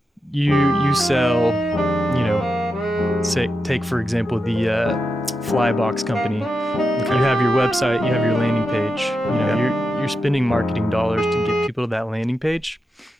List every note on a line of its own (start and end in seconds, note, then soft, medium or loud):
0.47 1.63 F2 medium
0.47 1.63 G#3 medium
0.47 1.64 C4 soft
0.47 1.65 D#4 medium
0.47 1.02 G4 medium
0.47 1.65 G4 medium
1.00 1.15 F4 medium
1.14 1.76 D#4 medium
1.72 2.88 F2 medium
1.72 2.90 D#3 medium
1.72 2.89 G#3 medium
1.72 2.90 C4 medium
1.72 2.90 G4 medium
1.77 2.28 D4 medium
2.27 2.42 C4 medium
2.41 2.70 A#3 medium
2.72 3.29 G#3 medium
2.97 4.14 F2 medium
2.97 4.14 G#3 medium
2.97 4.15 C4 medium
2.97 4.15 D#4 medium
2.97 3.08 F#4 medium
3.07 4.19 G4 medium
4.24 4.42 G#4 medium
4.43 4.56 A#4 medium
4.56 4.73 C5 medium
4.74 5.04 D#5 medium
4.85 5.44 C#3 medium
4.85 5.44 G#3 medium
4.85 5.45 B3 medium
4.85 5.45 D#4 medium
4.85 5.46 E4 medium
5.47 6.64 C3 medium
5.47 6.65 G3 medium
5.47 6.65 A#3 medium
5.47 6.66 D4 medium
5.47 6.66 D#4 medium
6.14 6.26 A#3 medium
6.40 6.48 C#4 medium
6.46 6.77 D4 medium
6.74 7.90 C3 medium
6.74 7.90 G3 medium
6.74 7.91 A#3 medium
6.74 7.92 D#4 medium
6.74 7.91 D5 medium
6.78 7.10 D#4 medium
7.09 7.73 G4 medium
7.71 8.04 F4 medium
8.00 9.15 C3 medium
8.00 9.17 D#3 medium
8.00 9.16 G3 medium
8.00 9.16 A#3 medium
8.00 8.36 D#4 medium
8.00 9.17 D5 medium
8.35 8.65 D4 medium
8.66 8.99 D4 medium
8.97 9.31 C4 medium
9.25 10.40 C3 medium
9.25 10.42 D#3 medium
9.25 10.41 G3 medium
9.25 10.41 A#3 medium
9.25 10.42 D4 medium
9.30 10.22 D4 medium
10.49 11.65 F2 medium
10.49 11.65 F3 medium
10.49 11.66 G#3 medium
10.49 11.67 C4 medium
10.49 11.67 D#4 medium
11.17 11.45 G#4 medium
11.48 11.68 G#4 medium